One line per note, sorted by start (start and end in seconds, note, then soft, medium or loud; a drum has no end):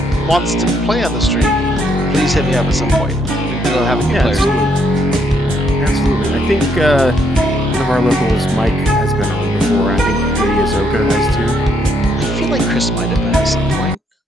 0.00 0.26 C#1 medium
0.00 0.29 C#2 medium
0.00 7.36 C#2 medium
0.00 0.29 G#2 medium
0.00 0.29 C#3 medium
0.00 7.36 D#3 medium
0.00 0.27 B3 medium
0.12 kick medium
0.12 snare soft
0.12 shaker soft
0.30 1.37 A#1 medium
0.30 1.41 A#2 medium
0.30 1.41 F3 medium
0.30 1.41 A#3 loud
0.30 closed hi-hat medium
0.50 shaker soft
0.67 snare loud
0.67 closed hi-hat medium
0.67 shaker medium
1.05 closed hi-hat medium
1.05 shaker medium
1.23 kick medium
1.41 1.76 C#1 medium
1.41 1.77 C#2 medium
1.41 1.78 G#2 loud
1.41 1.78 C#3 loud
1.41 1.77 G#4 loud
1.41 kick loud
1.41 closed hi-hat medium
1.41 shaker medium
1.78 2.85 F#1 loud
1.78 2.89 F#2 medium
1.78 2.89 C#3 medium
1.78 2.90 F#3 loud
1.78 2.14 F#4 medium
1.78 closed hi-hat medium
1.78 shaker medium
1.98 shaker soft
2.15 2.91 F4 loud
2.15 snare loud
2.15 closed hi-hat medium
2.15 shaker medium
2.34 kick medium
2.53 closed hi-hat medium
2.53 shaker medium
2.71 kick medium
2.90 3.24 C#1 medium
2.90 3.19 C#2 medium
2.90 3.20 G#2 medium
2.90 3.02 D#4 loud
2.90 kick medium
2.90 closed hi-hat medium
2.90 shaker medium
3.09 snare soft
3.09 shaker soft
3.27 3.61 G#1 medium
3.27 3.63 G#2 loud
3.27 3.63 D#3 loud
3.27 3.63 G#3 loud
3.27 3.63 C#4 medium
3.27 closed hi-hat medium
3.27 shaker medium
3.46 shaker soft
3.63 3.98 A#1 medium
3.63 4.00 A#2 medium
3.63 4.00 F3 loud
3.63 4.00 A#3 loud
3.63 4.41 F4 medium
3.63 snare loud
3.63 closed hi-hat medium
3.63 shaker medium
4.01 4.36 D#1 medium
4.01 4.38 D#2 medium
4.01 4.38 A#2 loud
4.01 4.38 D#3 loud
4.01 closed hi-hat medium
4.01 shaker medium
4.20 kick medium
4.38 5.09 F#1 medium
4.38 5.11 F#2 loud
4.38 5.12 C#3 medium
4.38 5.12 F#3 loud
4.38 6.58 G#4 medium
4.38 kick loud
4.38 closed hi-hat medium
4.38 shaker medium
4.57 shaker soft
4.76 closed hi-hat medium
4.76 shaker medium
4.94 snare soft
4.94 shaker soft
5.12 5.47 C#1 loud
5.12 5.48 C#2 loud
5.12 5.49 G#2 loud
5.12 5.49 C#3 loud
5.12 snare loud
5.12 closed hi-hat medium
5.12 shaker medium
5.31 kick medium
5.31 shaker soft
5.49 5.84 F#1 medium
5.49 5.86 F#2 medium
5.49 5.86 C#3 medium
5.49 5.86 F#3 medium
5.49 closed hi-hat medium
5.49 shaker medium
5.68 kick medium
5.68 shaker soft
5.86 6.22 C#1 medium
5.86 6.23 C#2 medium
5.86 6.23 G#2 loud
5.86 6.24 C#3 loud
5.86 kick medium
5.86 closed hi-hat medium
5.86 shaker loud
6.05 kick medium
6.05 shaker soft
6.23 6.59 D#1 medium
6.23 6.61 D#2 medium
6.23 6.61 A#2 medium
6.23 6.61 D#3 loud
6.23 closed hi-hat medium
6.23 shaker medium
6.43 shaker soft
6.61 7.32 F1 medium
6.61 7.35 F2 medium
6.61 7.36 C3 medium
6.61 7.36 F3 medium
6.61 snare loud
6.61 closed hi-hat medium
6.61 shaker medium
6.80 shaker soft
6.98 closed hi-hat medium
6.98 shaker medium
7.17 kick medium
7.17 snare soft
7.17 shaker soft
7.36 7.71 C#1 medium
7.36 7.72 C#2 loud
7.36 13.95 C#2 medium
7.36 7.72 G#2 medium
7.36 7.72 C#3 loud
7.36 13.95 D#3 medium
7.36 7.75 D#4 medium
7.36 kick loud
7.36 closed hi-hat medium
7.36 shaker medium
7.73 8.82 F#1 loud
7.73 8.84 F#2 medium
7.73 8.84 C#3 medium
7.73 8.85 F#3 medium
7.73 8.10 F#4 medium
7.73 closed hi-hat medium
7.73 shaker medium
7.92 shaker soft
8.11 8.86 F#4 medium
8.11 snare loud
8.11 closed hi-hat medium
8.11 shaker medium
8.30 kick medium
8.48 snare soft
8.48 closed hi-hat medium
8.48 shaker medium
8.67 kick medium
8.85 9.21 C#1 medium
8.85 9.15 C#2 medium
8.85 9.16 G#2 medium
8.85 9.99 G#4 medium
8.85 kick medium
8.85 closed hi-hat medium
8.85 shaker medium
9.05 shaker soft
9.22 9.58 G#1 medium
9.22 9.59 G#2 medium
9.22 9.59 D#3 loud
9.22 9.60 G#3 loud
9.22 closed hi-hat medium
9.22 shaker medium
9.42 shaker soft
9.60 9.95 A#1 medium
9.60 9.97 A#2 medium
9.60 9.97 F3 loud
9.60 9.98 A#3 loud
9.60 snare loud
9.60 closed hi-hat medium
9.60 shaker medium
9.97 10.69 D#1 medium
9.97 10.71 D#2 medium
9.97 10.72 A#2 medium
9.97 10.72 D#3 loud
9.97 10.36 A#4 loud
9.97 kick loud
9.97 closed hi-hat medium
9.97 shaker medium
10.35 11.11 G#4 loud
10.35 closed hi-hat medium
10.35 shaker medium
10.72 12.18 C#1 medium
10.72 12.21 C#2 medium
10.72 12.21 G#2 medium
10.72 12.21 C#3 loud
10.72 closed hi-hat medium
10.72 shaker medium
10.92 shaker soft
11.10 12.19 G#4 medium
11.10 snare loud
11.10 closed hi-hat loud
11.10 shaker loud
11.29 kick medium
11.48 closed hi-hat medium
11.48 shaker medium
11.66 kick medium
11.85 kick medium
11.85 closed hi-hat loud
11.85 shaker medium
12.04 kick medium
12.04 shaker soft
12.21 13.30 A#1 medium
12.21 13.33 A#2 loud
12.21 13.33 F3 loud
12.21 13.33 A#3 loud
12.21 snare soft
12.21 closed hi-hat medium
12.21 shaker medium
12.42 shaker soft
12.60 snare loud
12.60 closed hi-hat medium
12.60 shaker medium
12.97 closed hi-hat medium
12.97 shaker medium
13.16 kick medium
13.33 13.69 C#1 medium
13.33 13.70 C#2 medium
13.33 13.71 G#2 loud
13.33 13.71 C#3 loud
13.33 13.73 D#4 loud
13.33 kick loud
13.33 closed hi-hat medium
13.33 shaker medium
13.71 13.95 F#1 loud
13.71 13.95 F#2 medium
13.71 13.95 C#3 medium
13.71 13.95 F#3 medium
13.71 13.95 F#4 medium
13.71 closed hi-hat medium
13.71 shaker medium
13.90 shaker soft